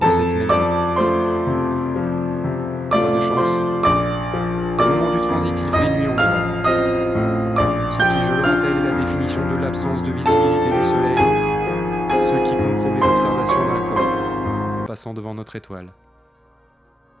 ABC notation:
X:1
M:4/4
L:1/8
Q:1/4=65
K:Bblyd
V:1 name="Grand piano"
[Aa] [dd'] [cc']3 z [dd'] [cc'] | [dd']2 [dd']2 [_e_e'] [ff'] [ee']2 | [dd'] [gg'] [ff']3 z [Aa] [Gg] | [K:Fm] [Aa]2 [Aa]2 [cc'] [dd'] [cc']2 |]
V:2 name="Grand piano" clef=bass
F,, F, [A,F] C, F, C, [A,F] F, | B,,, F, [B,F] F,, A,,, F, [CF] A,, | B,,, F, [DF] F,, F, F,, [DF] F, | [K:Fm] A,,, F, [CF] A,, A,,, F, [CF] A,, |]